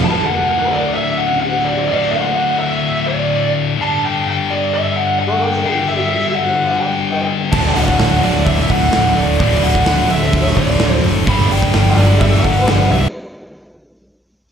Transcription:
<<
  \new Staff \with { instrumentName = "Lead electric guitar" } { \time 4/4 \key d \major \tempo 4 = 128 a''8 fis''8 fis''8 d''8 e''8 fis''8 fis''8 d''8 | d''8 fis''4 e''4 d''4 r8 | a''8 g''8 g''8 d''8 e''8 fis''8 fis''8 g''8 | g''8 e''4 fis''4 g''4 r8 |
a''8 fis''8 fis''8 d''8 e''8 fis''8 fis''8 d''8 | d''8 fis''4 e''4 d''4 r8 | b''8 g''8 g''8 d''8 e''8 fis''8 fis''8 e''8 | }
  \new Staff \with { instrumentName = "Distorted electric guitar" } { \clef bass \time 4/4 \key d \major <d, a, d>1 | <d, a, d>1 | <g, d g>1 | <g, d g>1 |
<d, a, d>1 | <d, a, d>1 | <g, d g>1 | }
  \new Staff \with { instrumentName = "Distorted electric guitar" } { \clef bass \time 4/4 \key d \major r1 | r1 | r1 | r1 |
<d, a, d>4. <d, a, d>2~ <d, a, d>8 | <d, a, d>4. <d, a, d>2~ <d, a, d>8 | <g, d g>4. <g, d g>2~ <g, d g>8 | }
  \new Staff \with { instrumentName = "Distorted electric guitar" } { \clef bass \time 4/4 \key d \major r1 | r1 | r1 | r1 |
<d, a, d>8 <d, a, d>8 <d, a, d>8 <d, a, d>8 <d, a, d>8 <d, a, d>8 <d, a, d>8 <d, a, d>8 | <d, a, d>8 <d, a, d>8 <d, a, d>8 <d, a, d>8 <d, a, d>8 <d, a, d>8 <d, a, d>8 <d, a, d>8 | <g, d g>8 <g, d g>8 <g, d g>8 <g, d g>8 <g, d g>8 <g, d g>8 <g, d g>8 <g, d g>8 | }
  \new Staff \with { instrumentName = "Picked electric bass" } { \clef bass \time 4/4 \key d \major r1 | r1 | r1 | r1 |
d,,8 d,,8 d,,8 d,,8 d,,8 d,,8 d,,8 d,,8 | d,,8 d,,8 d,,8 d,,8 d,,8 d,,8 d,,8 fis,,8 | g,,8 g,,8 g,,8 g,,8 g,,8 g,,8 g,,8 c,8 | }
  \new DrumStaff \with { instrumentName = "Drums" } \drummode { \time 4/4 r4 r4 r4 r4 | r4 r4 r4 r4 | r4 r4 r4 r4 | r4 r4 r4 r4 |
<cymc bd>8 hho16 bd16 <hho sn>8 hho16 sn16 <hho bd>8 <hho bd>8 <hho sn>8 hho8 | <hho bd>8 hho16 bd16 <hho sn>8 hho16 sn16 <hho bd>8 <hho bd>8 <hho sn>8 hho8 | <hho bd>8 hho16 bd16 <hho sn>8 hho8 <hho bd>8 <hho bd>8 <hho sn>8 hho8 | }
>>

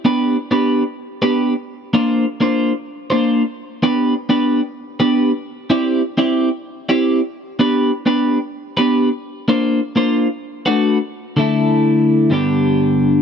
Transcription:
\new Staff \with { instrumentName = "Clean electric guitar" } { \time 4/4 \key g \major \tempo 4 = 127 <b d' g' b'>8 r8 <b d' g' b'>8 r4 <b d' g' b'>8 r4 | <bes d' f' c''>8 r8 <bes d' f' c''>8 r4 <bes d' f' c''>8 r4 | <b d' g' b'>8 r8 <b d' g' b'>8 r4 <b d' g' b'>8 r4 | <c' e' g' d''>8 r8 <c' e' g' d''>8 r4 <c' e' g' d''>8 r4 |
<b d' g' b'>8 r8 <b d' g' b'>8 r4 <b d' g' b'>8 r4 | <bes d' f' c''>8 r8 <bes d' f' c''>8 r4 <a d' fis' b'>8 r4 | <d a e' a'>2 <g, d g b d' g'>2 | }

